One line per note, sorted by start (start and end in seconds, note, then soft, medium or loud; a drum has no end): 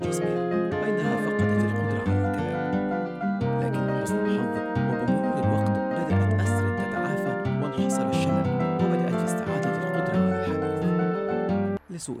0.00 0.72 F3 medium
0.00 0.15 C4 medium
0.00 0.15 D#4 medium
0.00 0.15 G#4 medium
0.00 0.19 G#4 medium
0.00 0.72 G#4 loud
0.00 0.19 C5 medium
0.00 0.18 D#5 medium
0.04 0.68 C3 medium
0.04 0.33 D#3 medium
0.21 0.50 C4 medium
0.21 0.50 D#4 medium
0.21 0.50 G#4 medium
0.21 0.35 G#4 medium
0.21 0.36 C5 medium
0.21 0.37 D#5 medium
0.36 0.52 F4 soft
0.36 0.53 G#4 soft
0.36 0.51 C5 soft
0.36 0.50 D#5 soft
0.51 0.99 G#3 medium
0.51 0.99 C4 medium
0.51 0.99 F4 medium
0.51 0.70 G#4 medium
0.51 0.69 C5 medium
0.51 0.68 D#5 medium
0.71 1.29 D3 medium
0.71 1.36 D3 medium
0.71 1.05 G#3 medium
0.71 2.08 F4 loud
0.71 0.87 F4 soft
0.71 0.87 G#4 soft
0.71 0.88 C5 soft
0.71 0.88 D5 medium
0.90 muted cavaquinho stroke soft
1.03 1.36 G#3 medium
1.03 1.21 A#3 medium
1.03 1.36 C4 soft
1.03 1.20 F4 medium
1.03 1.37 F4 medium
1.03 1.20 G#4 medium
1.03 1.19 C5 medium
1.03 1.18 D5 medium
1.19 1.70 G#3 medium
1.19 1.37 G#4 soft
1.19 1.37 C5 medium
1.19 1.36 D5 medium
1.39 1.96 G#2 medium
1.39 2.03 D3 soft
1.39 1.54 F4 soft
1.39 1.55 G#4 soft
1.39 1.55 C5 soft
1.39 1.55 D5 medium
1.56 2.01 G#3 medium
1.56 2.01 C4 medium
1.56 2.01 F4 medium
1.56 1.88 G#4 medium
1.56 1.87 C5 medium
1.56 1.86 D5 medium
1.71 2.07 A#3 medium
1.87 2.05 G#4 medium
1.87 2.04 C5 medium
1.87 2.03 D5 medium
2.05 2.20 G2 medium
2.05 2.70 G2 medium
2.05 2.26 F3 soft
2.05 2.37 B3 medium
2.05 2.26 B3 soft
2.05 3.14 D4 medium
2.05 2.22 D4 soft
2.05 2.26 D4 medium
2.05 2.22 G4 soft
2.05 2.22 B4 soft
2.05 2.23 F5 soft
2.24 2.38 G4 medium
2.24 2.39 B4 medium
2.24 2.39 F5 medium
2.38 2.67 D3 medium
2.38 2.71 F3 medium
2.38 3.09 B3 medium
2.38 2.71 B3 medium
2.38 2.71 D4 medium
2.38 muted cavaquinho stroke soft
2.53 2.88 G4 medium
2.53 2.88 B4 medium
2.53 2.87 F5 medium
2.73 3.37 D3 medium
2.73 3.02 G3 medium
2.91 3.19 F3 medium
2.91 3.19 B3 medium
2.91 3.19 D4 medium
2.91 3.05 G4 medium
2.91 3.06 B4 medium
2.91 3.06 F5 medium
3.05 3.21 D4 soft
3.05 3.22 G4 soft
3.05 3.21 B4 soft
3.05 3.19 F5 soft
3.21 3.68 G3 medium
3.21 3.68 A#3 medium
3.21 3.68 D#4 medium
3.21 3.39 G4 soft
3.21 3.39 B4 medium
3.21 3.38 F5 medium
3.40 3.98 C3 medium
3.40 4.05 C3 medium
3.40 3.74 A#3 medium
3.40 3.56 D#4 medium
3.40 5.39 D#4 medium
3.40 3.56 A#4 soft
3.40 3.57 C5 medium
3.40 3.57 D#5 medium
3.58 muted cavaquinho stroke soft
3.73 4.07 G3 medium
3.73 4.05 G3 medium
3.73 4.06 A#3 medium
3.73 3.89 D#4 medium
3.73 4.06 D#4 medium
3.73 3.89 A#4 medium
3.73 3.88 C5 medium
3.73 3.87 D#5 medium
3.88 4.06 A#4 medium
3.88 4.06 C5 medium
3.88 4.05 D#5 medium
4.08 4.65 G3 medium
4.08 4.41 G#3 medium
4.08 4.23 D#4 soft
4.08 4.24 A#4 medium
4.08 4.24 C5 medium
4.08 4.24 D#5 medium
4.25 4.71 G3 medium
4.25 4.71 A#3 medium
4.25 4.71 D#4 medium
4.25 4.57 A#4 medium
4.25 4.56 C5 medium
4.25 4.54 D#5 medium
4.40 5.07 A#3 medium
4.56 4.74 A#4 medium
4.56 4.73 C5 medium
4.56 4.73 D#5 medium
4.75 5.40 C3 medium
4.75 4.90 C3 medium
4.75 4.95 G3 soft
4.75 4.96 A#3 medium
4.75 4.91 D#4 soft
4.75 4.96 D#4 medium
4.75 4.91 A#4 soft
4.75 4.92 C5 medium
4.75 4.91 D#5 medium
4.92 5.08 A#4 medium
4.92 5.08 C5 medium
4.92 5.08 D#5 medium
5.07 5.37 G3 loud
5.07 5.54 G3 medium
5.07 5.54 A#3 medium
5.07 6.05 C4 loud
5.07 5.54 D#4 medium
5.07 muted cavaquinho stroke soft
5.23 5.58 A#4 medium
5.23 5.58 C5 medium
5.23 5.57 D#5 medium
5.43 5.71 G#2 medium
5.43 6.12 D#4 medium
5.61 6.06 G3 medium
5.61 6.06 A#3 medium
5.61 6.06 D#4 medium
5.61 5.75 A#4 medium
5.61 5.76 C5 medium
5.61 5.76 D#5 medium
5.75 5.92 D#4 soft
5.75 5.92 A#4 soft
5.75 5.91 C5 soft
5.75 5.90 D#5 soft
5.91 6.09 A#4 medium
5.91 6.08 C5 medium
5.91 6.08 D#5 medium
6.09 6.67 G2 medium
6.09 6.75 G2 medium
6.09 6.39 F3 medium
6.09 6.25 A#3 loud
6.09 6.39 A#3 medium
6.09 6.40 D4 medium
6.09 7.44 F4 medium
6.09 6.26 G4 soft
6.09 6.26 A#4 soft
6.09 6.27 D5 medium
6.09 6.27 F5 medium
6.27 6.35 A3 medium
6.27 muted cavaquinho stroke soft
6.42 6.75 F3 medium
6.42 6.96 A#3 medium
6.42 6.75 A#3 medium
6.42 6.75 D4 medium
6.42 6.59 G4 medium
6.42 6.60 A#4 medium
6.42 6.59 D5 medium
6.42 6.57 F5 medium
6.58 6.76 A#4 soft
6.58 6.76 D5 medium
6.58 6.75 F5 medium
6.77 7.42 D3 soft
6.77 7.35 G3 medium
6.77 6.93 G4 soft
6.77 6.94 A#4 soft
6.77 6.94 D5 medium
6.77 6.94 F5 medium
6.95 7.09 F3 medium
6.95 7.40 F3 medium
6.95 7.41 A#3 medium
6.95 7.41 D4 medium
6.95 7.27 A#4 medium
6.95 7.25 D5 medium
6.95 7.24 F5 medium
7.09 7.48 G3 medium
7.25 7.44 A#4 medium
7.25 7.43 D5 medium
7.25 7.42 F5 medium
7.44 7.59 C3 medium
7.44 8.09 C3 medium
7.44 7.65 G3 medium
7.44 7.65 A#3 medium
7.44 7.60 E4 soft
7.44 7.66 E4 medium
7.44 8.42 G4 medium
7.44 7.61 A#4 soft
7.44 7.61 C5 soft
7.44 7.61 E5 medium
7.62 7.76 A#4 medium
7.62 7.77 C5 medium
7.62 7.77 E5 medium
7.76 8.07 G3 medium
7.76 8.23 G3 soft
7.76 8.24 A#3 medium
7.76 8.45 C4 medium
7.76 8.24 E4 medium
7.76 muted cavaquinho stroke soft
7.92 8.27 A#4 medium
7.92 8.27 C5 medium
7.92 8.26 E5 medium
8.12 8.77 G2 medium
8.12 8.41 E3 medium
8.29 8.58 G3 medium
8.29 8.58 A#3 medium
8.29 8.59 E4 medium
8.29 8.43 A#4 soft
8.29 8.44 C5 medium
8.29 8.45 E5 medium
8.44 8.60 C3 medium
8.44 9.11 B3 loud
8.44 8.60 E4 soft
8.44 8.61 A#4 soft
8.44 8.60 C5 soft
8.44 8.58 E5 soft
8.59 8.77 E3 medium
8.59 9.07 A3 medium
8.59 9.07 D4 medium
8.59 9.08 G4 medium
8.59 8.78 A#4 soft
8.59 8.77 C5 medium
8.59 8.77 E5 medium
8.78 9.37 F3 medium
8.78 9.44 F3 medium
8.78 8.95 D4 soft
8.78 9.48 G4 medium
8.78 8.95 A4 medium
8.78 8.95 D5 medium
8.78 8.96 F5 soft
8.97 muted cavaquinho stroke soft
9.11 9.44 A3 medium
9.11 9.45 A3 soft
9.11 9.28 D4 medium
9.11 9.45 D4 medium
9.11 9.45 G4 medium
9.11 9.27 A4 medium
9.11 9.26 D5 medium
9.11 9.25 F5 medium
9.26 9.45 A4 medium
9.26 9.44 D5 medium
9.26 9.44 F5 medium
9.45 10.11 C3 soft
9.45 10.04 E3 medium
9.45 9.78 G3 medium
9.45 9.62 D4 soft
9.45 10.16 F4 medium
9.45 9.62 A4 soft
9.45 9.63 D5 soft
9.45 9.62 F5 medium
9.64 10.10 A3 medium
9.64 10.10 D4 medium
9.64 10.10 G4 medium
9.64 9.96 A4 soft
9.64 9.94 D5 medium
9.64 9.93 F5 medium
9.79 10.43 F#3 medium
9.94 10.13 A4 medium
9.94 10.12 D5 medium
9.94 10.11 F5 medium
10.14 10.78 F#2 medium
10.14 10.34 D#3 medium
10.14 10.28 F#3 medium
10.14 10.35 A3 medium
10.14 10.35 C4 medium
10.14 10.30 D#4 soft
10.14 10.82 A4 loud
10.14 10.30 A4 soft
10.14 10.31 C5 soft
10.14 10.30 F#5 medium
10.31 10.46 A4 soft
10.31 10.46 C5 medium
10.31 10.46 F#5 medium
10.46 10.79 D#3 medium
10.46 11.11 D#3 medium
10.46 10.79 A3 medium
10.46 10.76 C4 medium
10.46 10.79 C4 medium
10.46 muted cavaquinho stroke soft
10.62 10.97 A4 medium
10.62 10.96 C5 medium
10.62 10.96 F#5 medium
10.82 11.10 F3 medium
10.82 11.50 A4 loud
10.99 11.27 D#3 medium
10.99 11.27 A3 medium
10.99 11.28 C4 medium
10.99 11.13 A4 medium
10.99 11.14 C5 medium
10.99 11.14 F#5 medium
11.13 11.77 G3 medium
11.13 11.30 D#4 soft
11.13 11.30 A4 soft
11.13 11.29 C5 soft
11.13 11.27 F#5 soft
11.28 11.76 F3 medium
11.28 11.76 A#3 medium
11.28 11.76 C#4 medium
11.28 11.47 A4 medium
11.28 11.47 C5 medium
11.28 11.46 F#5 medium
11.48 11.77 G2 medium
11.48 11.77 G3 medium
11.48 11.64 F4 medium
11.48 11.77 G4 loud
11.48 11.65 A#4 medium
11.48 11.65 C#5 medium
11.48 11.65 G5 medium
11.66 muted cavaquinho stroke soft